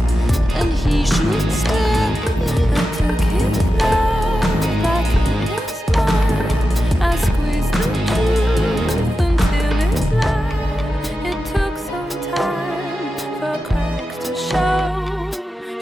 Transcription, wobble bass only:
0.29 0.39 G#1 loud
1.23 1.52 G#1 loud
1.95 2.14 G#1 loud
2.36 2.76 D#1 loud
3.40 3.59 G#1 loud
3.60 3.70 G#1 loud
4.54 4.83 G#1 loud
5.26 5.45 G#1 loud
6.29 6.48 G#1 loud
6.91 7.01 G#1 loud
7.85 8.14 G#1 loud
8.57 8.76 G#1 loud
8.77 9.08 D#1 medium
9.92 10.00 D#1 loud

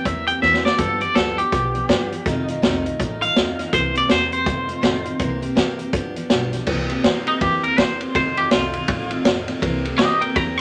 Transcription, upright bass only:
0.06 0.31 E2 medium
0.42 0.68 E2 medium
0.79 1.05 G1 medium
1.16 1.41 D2 medium
1.52 1.78 B1 loud
1.89 2.15 G1 medium
2.26 2.51 F1 loud
2.62 2.88 C2 medium
3.00 3.25 A1 loud
3.36 3.62 D2 medium
3.73 3.98 C2 loud
4.11 4.48 E2 medium
4.46 4.72 F1 loud
4.84 5.09 A1 medium
5.20 5.46 C2 loud
5.56 5.82 G2 medium
5.93 6.19 G1 medium
6.30 6.56 B1 medium
6.67 6.93 C2 loud
7.04 7.29 G2 medium
7.41 7.67 E2 loud
7.78 8.04 E2 medium
8.15 8.41 F1 loud
8.52 8.77 C2 medium
8.88 9.14 A1 medium
9.26 9.51 A1 medium
9.62 9.88 C2 medium
9.98 10.24 G2 medium
10.36 10.60 E2 medium

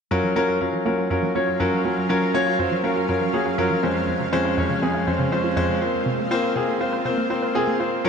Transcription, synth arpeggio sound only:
0.11 0.19 F#2 medium
0.24 0.31 F3 medium
0.36 0.44 A#3 medium
0.48 0.56 F#4 medium
0.61 0.69 F#2 medium
0.73 0.81 F3 medium
0.86 0.93 A#3 medium
0.98 1.06 F#4 medium
1.10 1.18 F#2 medium
1.23 1.31 F3 medium
1.35 1.43 A#3 medium
1.48 1.55 F#4 medium
1.60 1.68 F#2 medium
1.72 1.80 F3 medium
1.85 1.92 A#3 medium
2.10 2.17 F#2 medium
2.22 2.30 F3 medium
2.34 2.42 A#3 medium
2.47 2.54 F#4 medium
2.59 2.67 F#2 medium
2.71 2.79 F3 medium
2.84 2.92 A#3 medium
2.96 3.04 F#4 medium
3.09 3.16 F#2 medium
3.21 3.29 F3 medium
3.33 3.41 A#3 medium
3.46 3.54 F#4 medium
3.58 3.66 F#2 medium
3.71 3.78 F3 medium
3.83 3.91 C4 medium
4.08 4.16 F2 medium
4.20 4.28 C#3 medium
4.33 4.40 C4 medium
4.45 4.53 F4 medium
4.57 4.65 F2 medium
4.70 4.77 C#3 medium
4.82 4.90 C4 medium
4.95 5.02 F4 medium
5.07 5.15 F2 medium
5.19 5.27 C#3 medium
5.32 5.40 C4 medium
5.44 5.52 F4 medium
5.57 5.64 F2 medium
5.69 5.77 C#3 medium
5.81 5.89 F4 medium
6.06 6.14 C3 medium
6.19 6.26 A#3 medium
6.31 6.39 F4 medium
6.43 6.51 C5 loud
6.56 6.64 C3 medium
6.68 6.76 A#3 medium
6.81 6.88 F4 medium
6.93 7.01 C5 medium
7.05 7.13 C3 medium
7.18 7.25 A#3 medium
7.30 7.38 F4 medium
7.42 7.50 C5 medium
7.55 7.63 C3 medium
7.67 7.75 A#3 medium
7.80 7.87 F4 medium

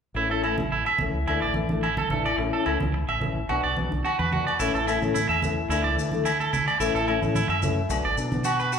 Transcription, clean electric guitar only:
0.16 0.27 E4 medium
0.31 0.41 A4 medium
0.44 0.55 E4 medium
0.72 0.83 E4 medium
0.87 0.96 E5 medium
1.27 1.39 E4 medium
1.42 1.52 D5 medium
1.83 1.94 E4 medium
1.98 2.08 A4 medium
2.11 2.22 A4 medium
2.25 2.35 D5 medium
2.38 muted clean electric guitar stroke medium
2.53 2.63 A4 medium
2.66 2.77 E4 medium
2.94 muted clean electric guitar stroke medium
3.09 3.19 E5 medium
3.49 3.61 F#4 medium
3.64 3.74 D5 medium
4.05 4.16 F#4 medium
4.19 4.29 B4 medium
4.32 4.44 F#4 medium
4.47 4.57 D5 medium
4.60 4.71 E4 medium
4.75 4.85 A4 medium
4.87 4.99 E4 medium
5.14 5.26 E4 medium
5.29 5.39 E5 medium
5.70 5.81 E4 medium
5.84 5.94 D5 medium
6.25 6.37 E4 medium
6.40 6.50 A4 medium
6.53 6.64 E4 medium
6.68 6.78 D5 medium
6.80 6.91 E4 medium
6.95 7.05 A4 medium
7.08 7.19 E4 medium
7.36 7.47 E4 medium
7.50 7.60 E5 medium
7.90 muted clean electric guitar stroke medium
8.05 8.15 D5 medium
8.45 8.56 F#4 medium
8.60 8.70 B4 medium
8.73 8.78 F#4 medium

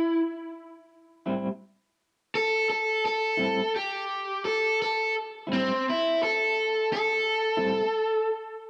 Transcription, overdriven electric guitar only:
0.00 0.21 E4 medium
2.35 2.68 A4 loud
2.70 3.03 A4 medium
3.05 3.72 A4 medium
3.76 4.43 G4 medium
4.45 4.78 A4 medium
4.82 5.14 A4 medium
5.53 5.85 C4 medium
5.90 6.21 E4 medium
6.23 6.89 A4 medium
6.93 8.27 A4 medium

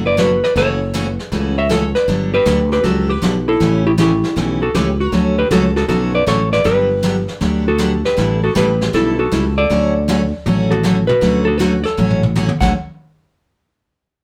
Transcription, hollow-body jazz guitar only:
0.06 0.17 B4 medium
0.06 0.19 D5 medium
0.19 0.42 F#4 medium
0.19 0.44 B4 medium
0.44 0.55 B4 medium
0.44 0.56 D5 medium
0.57 1.29 A4 medium
0.57 1.10 C#5 loud
1.10 1.29 B4 loud
1.58 1.70 C#5 medium
1.58 1.72 E5 medium
1.71 1.94 A4 medium
1.71 1.96 C#5 medium
1.95 2.31 B4 medium
1.95 2.34 D5 loud
2.34 2.69 G4 medium
2.34 2.71 B4 loud
2.72 2.83 G4 medium
2.72 2.84 B4 medium
2.84 3.08 F#4 medium
2.84 3.10 A4 medium
3.09 3.45 G4 medium
3.09 3.49 B4 medium
3.48 3.83 E4 medium
3.48 3.86 A4 medium
3.87 3.92 E4 medium
3.87 3.92 G4 medium
4.00 4.58 E4 medium
4.00 4.62 G4 medium
4.62 4.74 F#4 medium
4.62 4.75 A4 medium
4.75 4.98 G4 medium
4.75 5.01 B4 medium
5.00 5.36 F#4 medium
5.00 5.38 A4 medium
5.38 5.50 G4 medium
5.38 5.51 B4 medium
5.51 5.75 F#4 medium
5.51 5.75 A4 medium
5.76 5.87 F#4 medium
5.76 5.88 A4 medium
5.88 6.12 F#4 medium
5.88 6.14 A4 medium
6.15 6.26 B4 medium
6.15 6.28 D5 medium
6.28 6.51 A4 medium
6.28 6.52 C#5 medium
6.53 6.64 B4 medium
6.53 6.66 D5 medium
6.65 7.37 G4 medium
6.65 7.37 B4 medium
7.68 8.03 F#4 medium
7.68 8.05 A4 medium
8.05 8.40 G4 medium
8.05 8.43 B4 medium
8.44 8.55 F#4 medium
8.44 8.56 A4 medium
8.57 8.92 G4 medium
8.57 8.94 B4 medium
8.94 9.17 E4 medium
8.94 9.18 A4 medium
9.19 9.54 F#4 medium
9.19 9.57 A4 medium
9.58 10.69 A4 medium
9.58 10.80 D5 medium
10.71 11.06 F#4 medium
10.71 11.07 A4 medium
11.07 11.44 F#4 medium
11.07 11.45 B4 loud
11.45 11.59 F#4 medium
11.45 11.58 A4 medium
11.58 11.84 F#4 medium
11.58 11.84 B4 loud
11.84 12.32 A4 medium
11.84 12.35 C#5 loud
12.61 12.73 F#5 medium

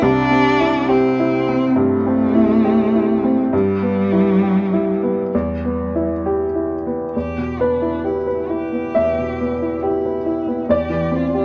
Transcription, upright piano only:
0.02 1.73 C2 medium
0.31 0.78 C4 medium
0.60 1.07 E4 medium
0.89 1.36 G4 medium
1.20 1.66 E4 medium
1.49 1.95 C4 medium
1.76 2.23 G2 medium
2.07 2.53 C4 medium
2.35 2.82 E4 medium
2.64 3.11 G4 medium
2.95 3.41 E4 medium
3.24 3.53 C4 medium
3.53 5.29 G2 medium
3.82 4.30 B3 medium
4.12 4.60 E4 medium
4.42 4.90 G4 medium
4.73 5.21 E4 medium
5.03 5.33 B3 medium
5.35 7.12 E2 medium
5.65 6.13 B3 soft
5.95 6.43 E4 medium
6.26 6.74 G4 medium
6.55 7.03 E4 soft
6.87 7.16 B3 medium
7.16 8.92 E2 soft
7.38 7.73 B2 soft
7.60 7.95 B3 soft
7.60 8.25 B4 medium
7.82 8.18 E4 soft
8.04 8.40 G4 soft
8.27 8.63 B4 soft
8.50 8.86 E4 soft
8.72 9.08 B3 soft
8.95 10.66 E2 soft
8.95 10.65 E5 medium
9.18 9.53 B2 soft
9.41 9.75 B3 soft
9.62 9.96 E4 soft
9.83 10.18 G4 medium
10.06 10.40 B4 soft
10.26 10.61 E4 soft
10.47 10.69 B3 soft
10.69 11.44 E2 medium
10.69 11.44 D5 medium
10.89 11.25 E3 soft
11.12 11.44 C4 soft
11.34 11.44 G4 soft

